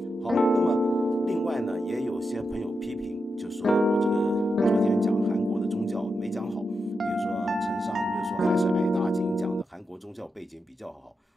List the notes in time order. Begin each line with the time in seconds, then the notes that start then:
Already playing: G3 C4 D#4 F4 A4
0.29 A#3 C4 D4
0.35 F4 A4
3.65 G#3 B3 D#4 F#4
3.69 A#4
4.58 G3 A#3
4.62 A3 D4 F4
7.00 F5
7.48 A5
7.95 A#5
8.39 F#3 A#3 D#4
8.45 F4 A#4